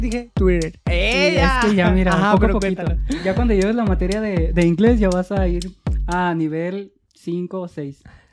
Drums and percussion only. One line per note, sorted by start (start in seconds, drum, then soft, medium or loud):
0.12 closed hi-hat medium
0.37 kick loud
0.62 closed hi-hat medium
0.87 kick loud
1.12 closed hi-hat medium
1.37 kick loud
1.62 closed hi-hat medium
1.87 kick medium
2.12 closed hi-hat medium
2.37 kick loud
2.62 closed hi-hat medium
2.87 kick loud
3.12 closed hi-hat medium
3.37 kick loud
3.62 closed hi-hat medium
3.87 kick medium
4.12 closed hi-hat medium
4.37 kick loud
4.62 closed hi-hat medium
4.87 kick loud
5.12 closed hi-hat medium
5.37 kick loud
5.62 closed hi-hat medium
5.87 kick loud
6.12 closed hi-hat medium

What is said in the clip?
Dije Twitter. Sí, ¡Ella! es que ya, mira, Ajá, poco a pero poquito. cuéntalo. Ya cuando lleves la materia de, de inglés ya vas a ir a nivel 5 o 6.